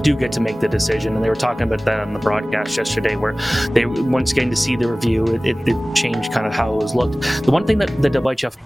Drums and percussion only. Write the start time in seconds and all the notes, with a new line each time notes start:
0.05 kick, closed hi-hat
0.48 closed hi-hat
0.72 kick
0.92 finger snap, closed hi-hat
1.35 closed hi-hat
1.59 kick
1.79 closed hi-hat
2.22 closed hi-hat
2.66 finger snap, closed hi-hat
3.09 closed hi-hat
3.53 kick, closed hi-hat
3.96 closed hi-hat
4.20 kick
4.40 finger snap, closed hi-hat
4.83 closed hi-hat
5.07 kick
5.27 closed hi-hat
5.70 kick, closed hi-hat
6.14 finger snap, closed hi-hat
6.57 kick, closed hi-hat
6.80 closed hi-hat
7.00 kick, closed hi-hat
7.44 closed hi-hat
7.68 kick
7.87 finger snap, closed hi-hat